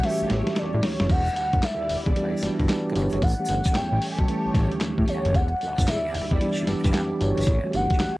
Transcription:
Already playing: E3 G3 A3 C#4 G4 C#5
0.03 E3 G3 A3 C#4 F#4 E5, snare, closed hi-hat
0.11 G4
0.21 A1
0.30 A1, snare, closed hi-hat
0.47 snare, closed hi-hat
0.56 D5, snare, closed hi-hat
0.74 A2
0.83 C#5, snare, open hi-hat
1.00 F#1, snare, closed hi-hat
1.10 E1 G3 E4 D5 F#5, kick, crash, tambourine
1.36 closed hi-hat, tambourine
1.53 G1, kick, closed hi-hat
1.63 E5, snare, clap, closed hi-hat, tambourine
1.89 E1, open hi-hat, tambourine
2.06 E1 D5, kick, closed hi-hat
2.16 E3 G3 B3 D4 G4, closed hi-hat
2.42 G1 E3 G3 B3 D4 F#4, snare, closed hi-hat, tambourine
2.60 G1, kick, closed hi-hat
2.68 E3 G3 B3 D4 G4, snare, clap, closed hi-hat, tambourine
2.95 G1 E3 G3 B3 D4 G4 C#5, closed hi-hat, tambourine
3.13 G1, closed hi-hat
3.22 A1 A3 G4 C#5 F#5, kick, closed hi-hat, tambourine
3.39 E3 G3 A3 C#4 G4
3.49 G1, closed hi-hat, tambourine
3.65 kick, closed hi-hat
3.75 A1 G5, snare, clap, closed hi-hat, tambourine
3.92 A1
4.02 open hi-hat, tambourine
4.11 G#5
4.19 B1 A5, kick, closed hi-hat
4.28 E3 G3 A3 C#4 G4, closed hi-hat
4.46 A1
4.55 A1, kick, snare, closed hi-hat, tambourine
4.72 closed hi-hat
4.81 snare, clap, closed hi-hat, tambourine
4.98 A2, kick
5.08 C#5, closed hi-hat, tambourine
5.25 F#1, closed hi-hat
5.34 E1 G3 E4 D5 F#5, kick, closed hi-hat, tambourine
5.61 closed hi-hat, tambourine
5.78 G1, kick, closed hi-hat
5.88 E5, snare, clap, closed hi-hat, tambourine
6.14 E1, open hi-hat, tambourine
6.31 E1 D5, kick, closed hi-hat
6.40 E3 G3 B3 D4 G4, closed hi-hat
6.67 G1 E3 G3 B3 D4 G4, snare, closed hi-hat, tambourine
6.84 G1, kick, closed hi-hat
6.94 E3 G3 B3 D4 G4, snare, clap, closed hi-hat, tambourine
7.20 G1 E3 G3 B3 D4 F#4 C#5, closed hi-hat, tambourine
7.38 G1, closed hi-hat
7.47 A1 A3 G4 C#5, kick, closed hi-hat, tambourine
7.63 E3 G3 A3 C#4 F#4
7.71 G1 G4 F#5, closed hi-hat, tambourine
7.90 kick, closed hi-hat
8.00 A1, snare, clap, closed hi-hat, tambourine

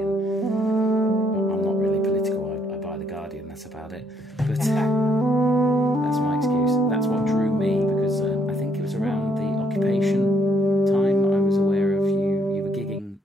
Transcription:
Already playing: G3
0.42 B3
0.48 A3
1.09 G3
1.28 A3
1.34 G3
4.39 D3
4.61 A3
5.21 B3
5.95 D4
6.43 B3
6.89 A3
7.59 G3
8.97 A3
9.05 B3
9.10 A3
9.76 G3

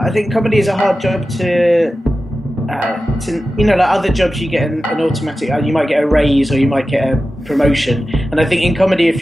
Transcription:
0.01 taiko low-mid, taiko mid, taiko high
0.27 taiko low-mid, taiko mid, taiko high
0.41 taiko low-mid, taiko mid, taiko high
0.53 taiko low-mid, taiko mid, taiko high
0.79 taiko rim, taiko high
0.80 taiko rim
0.91 taiko high
1.04 taiko low-mid, taiko mid, taiko high
1.17 taiko low-mid, taiko mid
1.29 taiko low-mid, taiko mid, taiko high
1.41 taiko low-mid, taiko mid, taiko high
1.54 taiko high
1.80 taiko high
1.93 taiko high
2.05 taiko, taiko low-mid, taiko mid, taiko high
2.32 taiko low-mid, taiko mid, taiko high
2.45 taiko low-mid, taiko mid, taiko high
2.57 taiko low-mid, taiko mid, taiko high
2.82 taiko rim, taiko high
2.97 taiko high
3.08 taiko, taiko low-mid, taiko mid, taiko high
3.35 taiko high
3.46 taiko low-mid, taiko mid, taiko high
3.58 taiko, taiko low-mid, taiko mid, taiko high
3.85 taiko high
3.98 taiko high
4.08 taiko, taiko low-mid, taiko mid, taiko high
4.35 taiko low-mid, taiko mid, taiko high
4.47 taiko low-mid, taiko mid, taiko high
4.59 taiko low-mid, taiko mid, taiko high
4.84 taiko rim, taiko high
4.98 taiko high
5.10 taiko low-mid, taiko mid, taiko high
5.36 taiko high
5.48 taiko low-mid, taiko mid, taiko high
5.61 taiko low-mid, taiko mid, taiko high
5.86 taiko high
5.99 taiko high
6.11 taiko, taiko high
6.24 taiko low-mid, taiko mid
6.38 taiko high
6.50 taiko low-mid, taiko mid, taiko high
6.62 taiko low-mid, taiko mid, taiko high
6.87 taiko low-mid, taiko mid, taiko high
7.00 taiko low-mid, taiko mid, taiko high
7.13 taiko, taiko low-mid, taiko mid, taiko high
7.38 taiko high
7.51 taiko high
7.63 taiko, taiko low-mid, taiko mid, taiko high
7.90 taiko low-mid, taiko mid, taiko high
8.02 taiko high
8.14 taiko, taiko low-mid, taiko mid, taiko high
8.40 taiko low-mid, taiko mid, taiko high
8.52 taiko high
8.64 taiko, taiko low-mid, taiko mid, taiko high
8.89 taiko high
9.02 taiko high
9.15 taiko mid, taiko high

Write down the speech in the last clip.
I think comedy is a hard job to. Uh, to you know, like other jobs, you get an, an automatic. uh, You might get a raise or you might get a promotion. And I think in comedy, if